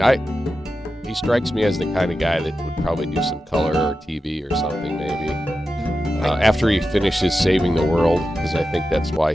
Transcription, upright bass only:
0, 0, Header, 1, 2, 480
1, 0, Start_track
1, 0, Key_signature, -2, "minor"
1, 0, Tempo, 385356
1, 90, Time_signature, 4, 2, 24, 8
1, 11415, End_track
2, 0, Start_track
2, 0, Title_t, "Upright bass"
2, 0, Program_c, 0, 32
2, 0, Note_on_c, 0, 38, 83
2, 738, Note_off_c, 0, 38, 0
2, 810, Note_on_c, 0, 33, 83
2, 1259, Note_off_c, 0, 33, 0
2, 1285, Note_on_c, 0, 33, 66
2, 1513, Note_off_c, 0, 33, 0
2, 1526, Note_on_c, 0, 31, 91
2, 2658, Note_off_c, 0, 31, 0
2, 2734, Note_on_c, 0, 38, 91
2, 3406, Note_off_c, 0, 38, 0
2, 3448, Note_on_c, 0, 38, 88
2, 3899, Note_off_c, 0, 38, 0
2, 3933, Note_on_c, 0, 38, 85
2, 4114, Note_off_c, 0, 38, 0
2, 4411, Note_on_c, 0, 38, 95
2, 4593, Note_off_c, 0, 38, 0
2, 4647, Note_on_c, 0, 38, 93
2, 4830, Note_off_c, 0, 38, 0
2, 5608, Note_on_c, 0, 38, 104
2, 5791, Note_off_c, 0, 38, 0
2, 6569, Note_on_c, 0, 38, 100
2, 7242, Note_off_c, 0, 38, 0
2, 7291, Note_on_c, 0, 38, 85
2, 8418, Note_off_c, 0, 38, 0
2, 8485, Note_on_c, 0, 33, 98
2, 9159, Note_off_c, 0, 33, 0
2, 9211, Note_on_c, 0, 31, 92
2, 10336, Note_off_c, 0, 31, 0
2, 10403, Note_on_c, 0, 38, 94
2, 11076, Note_off_c, 0, 38, 0
2, 11126, Note_on_c, 0, 38, 93
2, 11415, Note_off_c, 0, 38, 0
2, 11415, End_track
0, 0, End_of_file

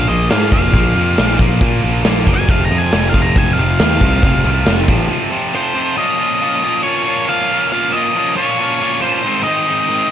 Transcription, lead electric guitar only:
0, 0, Header, 1, 2, 480
1, 0, Start_track
1, 0, Key_signature, -5, "minor"
1, 0, Tempo, 435414
1, 823, Time_signature, 4, 2, 24, 8
1, 11147, End_track
2, 0, Start_track
2, 0, Title_t, "Lead electric guitar"
2, 0, Program_c, 0, 29
2, 95, Note_on_c, 0, 75, 78
2, 332, Note_off_c, 0, 75, 0
2, 339, Note_on_c, 0, 77, 89
2, 574, Note_off_c, 0, 77, 0
2, 586, Note_on_c, 0, 77, 83
2, 1517, Note_off_c, 0, 77, 0
2, 2590, Note_on_c, 0, 80, 104
2, 2743, Note_off_c, 0, 80, 0
2, 2747, Note_on_c, 0, 77, 81
2, 2902, Note_off_c, 0, 77, 0
2, 2917, Note_on_c, 0, 82, 78
2, 3067, Note_off_c, 0, 82, 0
2, 3067, Note_on_c, 0, 80, 91
2, 3222, Note_off_c, 0, 80, 0
2, 3239, Note_on_c, 0, 80, 81
2, 3410, Note_off_c, 0, 80, 0
2, 3410, Note_on_c, 0, 77, 90
2, 3547, Note_on_c, 0, 82, 95
2, 3554, Note_off_c, 0, 77, 0
2, 3702, Note_off_c, 0, 82, 0
2, 3728, Note_on_c, 0, 80, 89
2, 3892, Note_off_c, 0, 80, 0
2, 3892, Note_on_c, 0, 77, 103
2, 5277, Note_off_c, 0, 77, 0
2, 6119, Note_on_c, 0, 72, 84
2, 6583, Note_off_c, 0, 72, 0
2, 6588, Note_on_c, 0, 75, 111
2, 7526, Note_off_c, 0, 75, 0
2, 7530, Note_on_c, 0, 73, 108
2, 8031, Note_off_c, 0, 73, 0
2, 8032, Note_on_c, 0, 77, 102
2, 8474, Note_off_c, 0, 77, 0
2, 8513, Note_on_c, 0, 77, 121
2, 8736, Note_on_c, 0, 75, 115
2, 8755, Note_off_c, 0, 77, 0
2, 9216, Note_off_c, 0, 75, 0
2, 9220, Note_on_c, 0, 73, 92
2, 9933, Note_off_c, 0, 73, 0
2, 9937, Note_on_c, 0, 72, 107
2, 10396, Note_off_c, 0, 72, 0
2, 10401, Note_on_c, 0, 75, 110
2, 11147, Note_off_c, 0, 75, 0
2, 11147, End_track
0, 0, End_of_file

